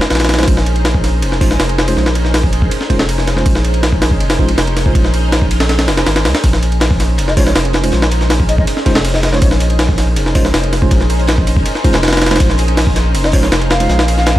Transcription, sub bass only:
0.11 0.46 A#1 medium
0.48 1.24 A#1 loud
1.22 1.43 F1 medium
1.41 1.58 A#1 loud
1.60 1.95 F1 loud
1.97 2.70 A#1 loud
2.99 3.44 F1 loud
3.46 4.22 A#1 loud
4.20 4.40 F1 medium
4.39 4.56 A#1 loud
4.58 4.93 F1 loud
4.95 5.90 A#1 medium
5.88 6.05 F1 medium
6.07 6.27 G#1 loud
6.25 6.34 C#2 loud
6.44 7.20 A#1 loud
7.18 7.39 F1 medium
7.37 7.54 A#1 loud
7.56 7.91 F1 loud
7.93 8.66 A#1 loud
8.96 9.41 F1 loud
9.42 10.18 A#1 loud
10.17 10.37 F1 medium
10.35 10.52 A#1 loud
10.54 10.90 F1 loud
10.91 11.64 A#1 loud
11.94 12.39 F1 loud
12.40 13.16 A#1 loud
13.15 13.35 F1 medium
13.33 13.50 A#1 loud
13.52 13.88 F1 loud
13.89 14.38 A#1 loud

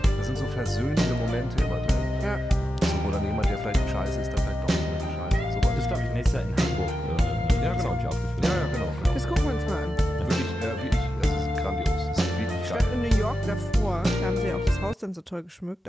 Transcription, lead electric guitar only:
0.06 0.98 D5 medium
0.99 1.29 D#5 medium
1.30 1.38 D5 medium
1.60 2.48 D#5 medium
2.86 3.47 G5 medium
3.46 3.74 F5 medium
3.77 4.65 D#5 medium
4.71 4.99 D#5 medium
5.03 5.34 G5 medium
5.34 5.97 F5 medium
5.97 6.22 D#5 medium
6.59 6.90 F5 medium
6.88 7.20 G5 medium
7.19 8.08 F5 medium
8.46 8.76 D5 medium
8.76 8.84 D#5 medium
9.07 9.38 D5 medium
9.40 10.34 D5 medium
10.32 10.74 C5 medium
10.78 10.93 D5 medium
10.94 11.02 F5 medium
11.25 12.14 F5 loud
12.18 12.50 D5 medium
12.50 12.79 D#5 medium
12.83 13.71 D5 medium
14.07 14.64 A#4 medium
14.68 14.93 C5 medium

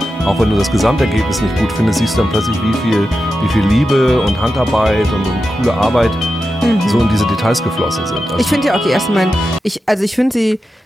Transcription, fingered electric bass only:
0.20 0.36 E3 medium
0.40 0.89 B1 medium
0.98 1.14 E2 medium
1.17 1.26 E2 medium
1.37 1.53 G#1 medium
1.56 1.73 E2 loud
1.75 2.08 E2 medium
2.15 2.80 E2 loud
3.11 3.44 E2 medium
3.50 3.66 E3 loud
3.69 3.86 E2 medium
4.08 4.25 E3 medium
4.27 4.77 D#2 medium
4.86 5.03 E2 medium
5.05 5.13 E2 medium
5.25 5.42 B1 medium
5.44 5.61 E2 loud
5.64 5.97 E2 medium
6.02 6.68 E2 medium
7.00 7.33 E2 medium
9.33 9.58 E2 loud

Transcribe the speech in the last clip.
auch wenn du das Gesamtergebnis nicht gut findest, siehst du dann plötzlich, wie viel, wie viel Liebe und Handarbeit und, und coole Arbeit so in diese Details geflossen sind. Also Mhm. Ich finde ja auch die ersten beiden, ich, also ich finde sie,